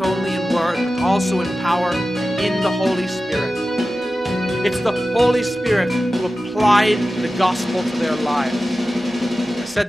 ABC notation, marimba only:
X:1
M:7/4
L:1/8
Q:1/4=128
K:B
V:1 name="Marimba"
F D2 B, B, F D F D D F D2 F | G D E G2 F2 E D2 C B, F D | [B,DFB]12- [B,DFB]2 |]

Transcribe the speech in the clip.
only in word, but also in power and in the Holy Spirit. It's the Holy Spirit who applied the gospel to their lives. I said